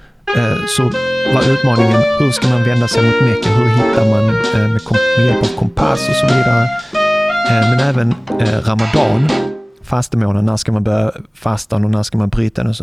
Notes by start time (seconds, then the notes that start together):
0.28 G#4
0.91 F1 C5, kick, open hi-hat
1.25 G#3 C4 D#4 G4, kick
1.41 snare, closed hi-hat
1.75 A#3 C4 F4 F#4 C#5, open hi-hat
1.91 D2 D5, kick, open hi-hat
2.37 A#4
2.42 C5, snare, closed hi-hat
2.57 C2
2.73 G#1, open hi-hat
2.91 G1 A#3 D4 F4 A#4, kick, open hi-hat
3.41 B1 A4, snare, closed hi-hat
3.77 A#3 C#4 E4 G4, open hi-hat
3.92 C2 C#5, kick, open hi-hat
4.29 A#4
4.40 E2, snare, closed hi-hat
4.79 open hi-hat
4.93 F2 C5, kick, open hi-hat
5.28 G#3 C4 D#4 G4
5.43 snare, closed hi-hat
5.76 G#3 C4 D#4 C#5, muted upright bass stroke, open hi-hat
5.81 A#4
5.93 C2 D#5, kick, open hi-hat
6.28 F5, snare, ride
6.78 muted upright bass stroke, open hi-hat
6.93 G#1 D#5, kick, open hi-hat
7.29 F5
7.44 snare
7.61 snare
7.78 snare
7.93 C2, floor tom
8.11 floor tom
8.27 G#3 C4 D#4 G4, floor tom
8.45 snare
8.79 kick, crash
8.94 F1 G#3 C4 D#4 F4 G4, kick, snare
9.28 F1 G#3 C4 D#4 F4 G4, kick, snare, crash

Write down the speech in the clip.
eh, så var utmaningen hur ska man vända sig mot Mecka? Hur hittar man eh, med, hjälp av kompass och så vidare. Eh, men även eh, Ramadan, fastemånaden, när ska man börja fasta och när ska man bryta den?